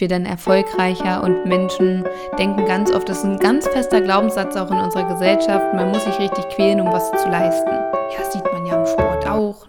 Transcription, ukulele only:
0.47 A4
0.73 F#4
1.00 D4
1.26 F#4
1.52 C#5
1.79 F#4
2.05 C#5
2.32 D4
2.58 A4
2.85 F#4
3.12 D4
3.40 F#4
3.65 C#5
3.91 F#4
4.19 C#5
4.44 D4
4.72 A4
4.97 G4
5.26 E4
5.53 G4
5.80 B4
5.94 C#5
6.06 G4
6.32 C#5
6.59 E4
6.86 A4
7.13 G4
7.39 E4
7.66 G4
7.93 C#5
8.18 G4
8.45 C#5
8.71 E4
8.98 A4 C#5
9.25 D4

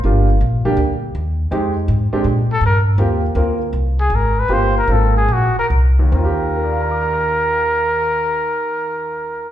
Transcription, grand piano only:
0.05 G3 A#3 D4 F4
0.65 G3 A#3 D4 G4
1.51 G#3 C4 D#4 G4
2.13 G#3 C4 D4 G4
2.98 A#3 C4 F4 G4
3.36 A#3 C4 F4 A#4
4.49 A#3 C4 F4 G4
4.88 A#3 C4 F4 A#4
5.99 D#2
6.06 D#3
6.12 C4
6.18 F4
6.25 G4
6.56 A#4
6.64 D5
6.72 F5
6.81 A#5
6.91 D6
7.02 F6
7.13 A#6

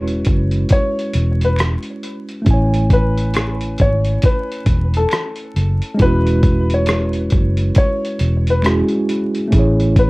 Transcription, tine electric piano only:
Already playing: G#3 C#4 E4 F#4 B4
2.42 A3 C#4
2.48 E4 G#5
2.54 C#5
5.94 G#3 C#4
6.00 E4 F#4
6.06 B4
8.63 G#3 C#4 E4
8.67 F#4 G#4
9.48 A3 C#4
9.53 E4 G#4
9.59 C#5

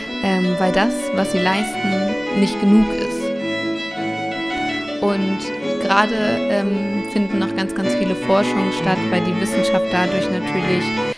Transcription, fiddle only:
0.07 E5
0.44 D5
0.99 C#5
1.16 D5
1.36 E5
1.53 F#5
1.71 F#5
1.92 D5
2.08 B4
2.27 G#4
2.42 A4
2.53 G#4
2.65 G#4
2.82 B4
3.20 C#5
3.37 E5
3.75 E5
3.92 F#5
4.31 E5
4.50 F#5
4.69 E5
4.87 D5
5.05 A4
5.44 B4
5.60 C#5
5.82 D5
5.99 E5
6.16 E5
6.37 C#5
6.51 C#5
6.56 B4
6.72 A4
7.83 D5
8.05 B4
8.22 A4
8.41 G#4
8.59 A4
8.76 B4
8.94 A4
9.12 G#4
9.32 A4
9.49 C#5
9.86 E5
10.04 D5
10.23 B4
10.40 A4
10.58 G#4
10.79 A4
10.97 B4

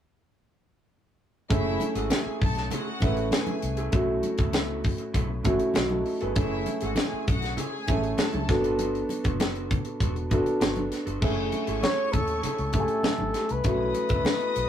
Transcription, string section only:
1.50 E4 E5
1.96 F#4 F#5
2.11 G#4 G#5
2.41 A4 A5
2.72 F#4 F#5
3.33 G#4 G#5
6.36 E4 E5
6.83 F#4 F#5
6.98 G#4 G#5
7.28 F#4 F#5
7.58 G#4 G#5
8.19 A4 A5
11.22 C#5 C#6
13.65 D#5 D#6

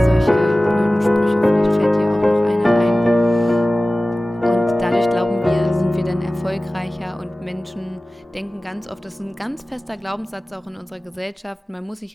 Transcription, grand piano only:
Already playing: F#1 F#2 F#3 D#4 C#5
0.27 G#1 G#2 G#3 F4 B4
0.65 G#3 F4 B4
1.04 G#3 F4 B4
1.43 G#1 G#2 G#3 D#4 C5
1.82 G#3 D#4 C5
2.22 G#3 D#4 C5
2.64 A#1 A#2 A#3 F4 D5
3.05 A#3 F4 D5
3.48 A#3 F4 D5
4.42 A#3 F4 D5 F5
4.67 D#5
4.91 A#3 F4 D5 F5
5.42 D#2 F#3 F4 D#5

